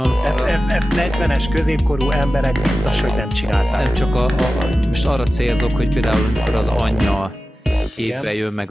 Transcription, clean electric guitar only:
X:1
M:4/4
L:1/8
Q:"Swing 16ths" 1/4=138
K:G#m
V:1 name="Clean electric guitar"
[B,B]2 [G,G]3 [A,A]3- | [A,A] [B,B]4 [G,G]3 | [A,A]2 [F,F]3 [E,E]3- | [E,E] [D,D]4 [D,D]3 |
D z2 D z4 |]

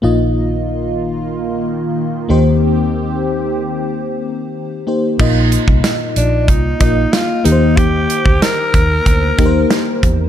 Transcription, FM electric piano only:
X:1
M:4/4
L:1/8
Q:1/4=93
K:Eb
V:1 name="FM electric piano"
[B,EFe]6- [B,EFe] [B,EGc]- | [B,EGc]6- [B,EGc] [B,EGc] | [B,EFe]3 z2 [B,EFe]2 [B,EGBc]- | [B,EGBc]2 z3 [B,EGBc]2 z |]
V:2 name="FM electric piano" clef=bass
B,,3 z4 E,- | E,2 z6 | B,,3 z4 E,- | E,2 z6 |]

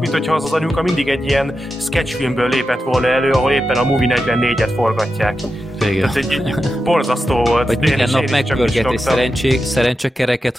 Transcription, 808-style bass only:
X:1
M:4/4
L:1/16
Q:"Swing 16ths" 1/4=73
K:Elyd
V:1 name="808-style bass" clef=bass
z3 =A,,,2 C,, A,,,3 A,,,3 z2 =F,,,2 | G,,,3 G,,,3 G,,3 G,,,4 G,,,2 B,,, | z3 C,,3 G,,3 C,,4 C,,3 |]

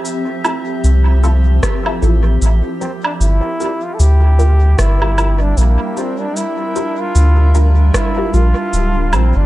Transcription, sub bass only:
X:1
M:4/4
L:1/16
Q:"Swing 16ths" 1/4=76
K:Gdor
V:1 name="Sub bass" clef=bass
z4 C,,4 z2 A,,,2 A,,, z3 | G,,, z3 D,,4 G,,,4 B,,, z3 | z4 D,,4 z2 B,,, z D,,,2 B,,, G,,, |]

